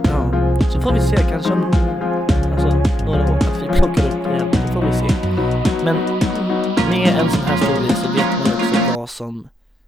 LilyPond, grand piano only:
<<
  \new Staff \with { instrumentName = "Grand piano" } { \time 4/4 \key bes \minor \tempo 4 = 107 r2 r8 c'''8 aes''16 f''8. | r1 | r1 | r1 | }
  \new Staff \with { instrumentName = "Grand piano" } { \time 4/4 \key bes \minor <f aes c' f'>16 r16 <f aes c' f'>16 r16 <f aes c' aes'>16 r16 <f aes c' f'>16 r16 <f aes c' f'>16 r16 <f aes c' ees'>16 r16 <f aes c' f'>16 r16 <f aes c' f'>16 r16 | <f aes des' f'>16 r16 <f aes des' f'>16 r16 <f aes des' f'>16 r16 <f aes des' f'>16 r16 <f aes des' aes'>16 r16 <f aes des' f'>16 r16 <f aes des' f'>16 r16 <f aes des' f'>16 r16 | <fis b dis' fis'>16 r16 <fis b dis' fis'>16 r16 <fis b dis' fis'>16 r16 <fis b dis' fis'>16 r16 <fis b dis' fis'>16 r16 <fis b dis' fis'>16 r16 <fis b dis' fis'>16 r16 <fis b dis' fis'>16 r16 | <f bes des' f'>16 r16 <f bes des' f'>16 r16 <f bes des' f'>16 r16 <f bes des' aes'>16 r16 <f bes des' f'>16 r16 <f bes des' f'>16 r16 <f bes des' f'>16 r16 <f bes des' f'>16 r16 | }
>>